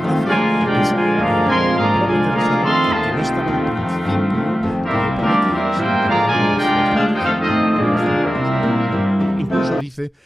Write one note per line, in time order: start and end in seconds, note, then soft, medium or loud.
0.00 0.31 D#3 medium
0.00 0.31 A3 medium
0.00 0.32 C4 medium
0.00 4.74 F4 medium
0.04 0.14 D#2 loud
0.04 0.23 F2 medium
0.04 0.23 D#3 medium
0.04 0.23 A3 medium
0.04 0.24 C4 medium
0.14 0.23 C2 medium
0.23 0.32 A1 medium
0.23 0.60 D3 medium
0.23 0.60 F3 medium
0.23 0.60 G#3 medium
0.23 0.62 F4 medium
0.23 0.62 A#4 medium
0.23 0.61 D5 medium
0.23 0.61 G#5 loud
0.33 0.60 D2 loud
0.33 0.52 A#2 medium
0.33 2.61 D3 medium
0.33 0.52 F3 soft
0.33 2.60 G#3 medium
0.33 0.52 G#3 soft
0.33 2.60 A#3 medium
0.33 0.52 D4 medium
0.60 0.89 C2 loud
0.60 0.80 A#2 medium
0.60 0.80 F3 medium
0.60 0.80 G#3 medium
0.60 0.81 D4 medium
0.60 0.90 F4 medium
0.64 0.90 G#3 medium
0.64 0.90 D4 medium
0.64 0.90 G4 medium
0.64 0.90 A#4 medium
0.64 0.90 D5 medium
0.64 0.90 G5 loud
0.89 1.18 A#1 medium
0.89 1.08 A#2 soft
0.89 1.17 D3 medium
0.89 1.09 F3 soft
0.89 1.18 F3 medium
0.89 1.09 G#3 medium
0.89 1.19 G#3 medium
0.89 1.09 D4 medium
0.93 1.21 F4 medium
0.93 1.21 A#4 medium
0.93 1.20 D5 medium
0.93 1.20 G#5 medium
1.18 1.46 D2 medium
1.18 1.38 A#2 medium
1.18 1.47 D3 medium
1.18 1.46 F3 medium
1.18 1.38 F3 medium
1.18 1.38 G#3 medium
1.18 1.47 A#3 loud
1.18 1.38 D4 medium
1.18 1.48 G#4 medium
1.18 1.49 D5 medium
1.18 1.47 F5 medium
1.18 1.49 A#5 loud
1.46 1.75 A#1 loud
1.46 1.66 A#2 medium
1.46 1.66 F3 medium
1.46 1.74 F3 medium
1.46 1.74 G#3 medium
1.46 1.66 G#3 soft
1.46 1.74 C4 loud
1.46 1.66 D4 medium
1.46 1.75 A#4 loud
1.46 1.75 F5 medium
1.46 1.75 G#5 loud
1.46 1.75 C6 loud
1.75 2.03 G#1 loud
1.75 1.95 A#2 medium
1.75 2.04 D3 medium
1.75 1.95 F3 medium
1.75 2.03 F3 loud
1.75 1.95 G#3 medium
1.75 2.04 A#3 medium
1.75 1.95 D4 medium
1.75 2.04 G#4 loud
1.75 2.03 D5 medium
1.75 2.03 F5 medium
1.75 2.03 A#5 loud
2.04 2.32 C2 loud
2.04 2.23 A#2 soft
2.04 2.31 D3 medium
2.04 2.23 F3 medium
2.04 2.31 F3 medium
2.04 2.32 G#3 medium
2.04 2.24 G#3 medium
2.04 2.24 D4 medium
2.04 2.32 F4 medium
2.04 2.32 A#4 medium
2.04 2.32 D5 medium
2.04 2.32 G#5 medium
2.31 2.61 D2 loud
2.31 2.51 A#2 medium
2.31 2.60 D3 medium
2.31 2.60 F3 medium
2.31 2.52 F3 medium
2.31 2.52 G#3 medium
2.31 2.60 A#3 medium
2.31 2.52 D4 medium
2.31 2.61 G#4 medium
2.31 2.60 D5 medium
2.31 2.60 F5 medium
2.31 2.61 A#5 loud
2.61 2.80 F2 soft
2.61 2.90 F2 medium
2.61 2.80 D#3 medium
2.61 2.92 D#3 medium
2.61 2.80 A3 medium
2.61 2.91 A3 medium
2.61 2.81 C4 medium
2.61 2.91 C4 medium
2.61 2.92 A4 medium
2.61 2.89 D#5 loud
2.61 2.92 F5 medium
2.61 2.92 C6 loud
2.65 4.74 D#3 medium
2.65 4.74 A3 medium
2.65 4.74 C4 medium
2.90 3.18 D#2 loud
2.90 3.09 F2 medium
2.90 3.09 C3 medium
2.90 3.10 D#3 medium
2.90 3.10 A3 medium
2.90 3.09 A3 medium
2.90 3.10 C4 medium
2.90 3.08 F4 medium
2.90 3.08 C5 medium
2.90 3.08 D#5 loud
2.90 3.08 A5 loud
3.09 3.67 C4 medium
3.09 3.67 D#4 medium
3.09 3.66 F4 medium
3.09 3.67 G4 medium
3.09 3.66 C5 medium
3.09 3.66 D#5 medium
3.09 3.66 G5 loud
3.18 3.47 C2 loud
3.18 3.37 F2 soft
3.18 3.38 D#3 soft
3.18 3.38 A3 medium
3.18 3.38 C4 medium
3.47 3.76 D#2 loud
3.47 3.66 F2 medium
3.47 3.66 D#3 medium
3.47 3.67 A3 medium
3.47 3.67 C4 medium
3.77 4.04 F2 loud
3.77 3.96 F2 medium
3.77 3.96 D#3 medium
3.77 3.96 A3 medium
3.77 3.97 C4 medium
4.05 4.24 F2 medium
4.05 4.33 G2 loud
4.05 4.25 D#3 medium
4.05 4.25 A3 medium
4.05 4.25 C4 medium
4.34 4.53 F2 medium
4.34 4.62 A2 medium
4.34 4.54 D#3 medium
4.34 4.54 A3 medium
4.34 4.54 C4 medium
4.63 4.81 F2 medium
4.63 4.90 F2 loud
4.63 4.82 D#3 medium
4.63 4.82 A3 medium
4.63 4.82 C4 medium
4.83 5.08 G3 medium
4.83 5.09 A#3 medium
4.83 5.08 C4 medium
4.83 5.09 E4 medium
4.83 5.08 G4 medium
4.83 5.09 A#4 medium
4.83 5.08 E5 medium
4.91 5.18 C2 loud
4.91 5.10 C3 medium
4.91 6.05 C3 medium
4.91 5.11 G3 medium
4.91 6.05 G3 medium
4.91 7.19 A#3 medium
4.91 5.11 A#3 soft
4.91 6.05 E4 medium
4.91 5.11 E4 medium
5.19 5.47 D2 loud
5.19 5.38 C3 medium
5.19 5.38 G3 medium
5.19 5.48 G3 medium
5.19 5.39 A#3 medium
5.19 5.39 E4 medium
5.19 5.48 G4 medium
5.23 5.48 A#3 medium
5.23 5.48 C4 medium
5.23 5.48 D4 medium
5.23 5.48 A#4 medium
5.23 5.49 D5 loud
5.47 5.76 E2 medium
5.47 5.67 C3 soft
5.47 5.68 G3 soft
5.47 5.68 A#3 medium
5.47 5.76 C4 medium
5.47 5.68 E4 soft
5.47 5.76 G4 medium
5.47 5.76 A#4 medium
5.47 5.76 E5 loud
5.51 5.77 G3 medium
5.51 5.77 A#3 medium
5.51 5.77 E4 medium
5.76 6.05 A1 loud
5.76 5.95 C3 medium
5.76 5.96 G3 medium
5.76 5.96 A#3 medium
5.76 6.05 A#3 medium
5.76 5.96 E4 medium
5.76 6.07 E4 medium
5.76 6.07 G4 medium
5.76 6.07 A#4 medium
5.76 6.07 C5 medium
5.76 6.07 G5 loud
6.05 6.33 A#1 medium
6.05 6.24 A#2 soft
6.05 7.19 D3 medium
6.05 6.22 D3 medium
6.05 6.24 F3 medium
6.05 6.23 F3 medium
6.05 7.19 G#3 medium
6.05 6.25 G#3 medium
6.05 6.23 A#3 loud
6.05 6.25 D4 medium
6.05 7.76 F4 medium
6.05 6.24 G#4 loud
6.05 6.24 D5 loud
6.09 6.24 F5 loud
6.09 6.24 A#5 loud
6.25 6.51 D3 medium
6.25 6.51 F3 medium
6.25 6.51 G#3 medium
6.25 6.52 F4 loud
6.25 6.52 A#4 loud
6.25 6.52 D5 loud
6.25 6.52 G#5 loud
6.35 6.62 B1 loud
6.35 6.53 A#2 medium
6.35 6.54 F3 medium
6.35 6.54 G#3 medium
6.35 6.54 D4 medium
6.55 6.93 G#3 loud
6.55 6.93 D4 medium
6.55 6.94 F4 loud
6.55 6.93 G4 medium
6.55 6.93 A#4 loud
6.55 6.93 D5 medium
6.55 6.94 G5 loud
6.62 6.91 C2 medium
6.62 6.81 A#2 medium
6.62 6.82 F3 medium
6.62 6.82 G#3 soft
6.62 6.82 D4 medium
6.90 7.19 D2 loud
6.90 7.10 A#2 medium
6.90 7.11 F3 medium
6.90 7.11 G#3 medium
6.90 7.02 G#3 medium
6.90 7.11 D4 medium
6.90 7.02 D4 medium
6.90 7.02 F4 medium
6.90 7.02 G#4 medium
6.95 7.02 A#4 medium
6.95 7.02 F5 medium
7.12 7.21 D#4 medium
7.12 7.21 G4 medium
7.12 7.21 G#4 medium
7.12 7.22 C5 medium
7.12 7.22 G5 loud
7.19 7.39 F2 soft
7.19 7.48 F2 loud
7.19 7.77 D#3 medium
7.19 7.40 D#3 medium
7.19 7.77 A3 medium
7.19 7.40 A3 medium
7.19 7.77 C4 medium
7.19 7.40 C4 medium
7.19 7.30 D#4 medium
7.19 7.30 A4 medium
7.19 7.30 C5 medium
7.19 7.30 F5 loud
7.23 7.31 A3 medium
7.23 7.31 C4 medium
7.23 7.31 F4 medium
7.39 7.65 A3 medium
7.39 7.66 C4 medium
7.39 7.66 D#4 medium
7.39 7.66 F4 loud
7.39 7.66 A4 medium
7.39 7.66 D#5 loud
7.49 7.68 F2 medium
7.49 7.76 A2 loud
7.49 7.68 D#3 medium
7.49 7.68 A3 medium
7.49 7.68 C4 medium
7.67 7.78 A3 medium
7.67 7.77 C4 medium
7.67 7.78 C4 medium
7.67 7.78 D#4 medium
7.67 7.78 F4 medium
7.67 7.78 A4 medium
7.67 7.78 D#5 medium
7.76 8.05 A#2 medium
7.76 7.96 A#2 soft
7.76 8.34 D3 medium
7.76 7.96 F3 medium
7.76 8.34 G#3 medium
7.76 7.95 G#3 medium
7.76 7.97 G#3 medium
7.76 9.48 A#3 medium
7.76 7.96 A#3 medium
7.76 7.94 D4 medium
7.76 7.97 D4 soft
7.76 8.35 F4 medium
7.76 7.96 F4 medium
7.76 7.93 G#4 medium
7.76 7.96 D5 loud
7.94 8.24 G#3 medium
7.94 8.24 D4 medium
7.94 8.24 F4 medium
7.94 8.24 G#4 medium
7.94 8.23 A#4 medium
7.94 8.24 F5 medium
8.05 8.25 A#2 medium
8.05 8.34 D3 loud
8.05 8.25 F3 medium
8.05 8.25 G#3 medium
8.05 8.25 D4 medium
8.23 9.21 G3 medium
8.23 9.21 A#3 medium
8.23 9.21 C4 medium
8.23 9.21 E4 medium
8.23 9.22 G4 medium
8.23 9.21 A#4 medium
8.23 9.21 E5 loud
8.33 9.48 C3 medium
8.33 8.53 C3 soft
8.33 8.62 C3 loud
8.33 9.49 G3 medium
8.33 8.54 G3 medium
8.33 8.55 A#3 soft
8.33 9.48 E4 medium
8.33 8.55 E4 medium
8.62 8.91 A#2 loud
8.62 8.82 C3 medium
8.62 8.82 G3 medium
8.62 8.82 A#3 medium
8.62 8.82 E4 medium
8.91 9.20 G2 medium
8.91 9.11 C3 medium
8.91 9.11 G3 medium
8.91 9.11 A#3 medium
8.91 9.12 E4 medium
9.20 9.49 E2 loud
9.20 9.39 C3 medium
9.20 9.40 G3 medium
9.20 9.40 A#3 medium
9.20 9.40 E4 medium
9.49 9.77 C2 medium
9.49 9.68 F2 soft
9.49 9.68 D#3 soft
9.49 9.67 D#3 medium
9.49 9.67 F3 medium
9.49 9.69 A3 soft
9.49 9.67 A3 medium
9.49 9.69 C4 soft
9.49 9.67 C4 medium
9.69 9.78 C3 medium
9.69 9.78 D#3 medium
9.69 9.79 F3 medium
9.69 9.79 A3 medium
9.77 9.81 F2 medium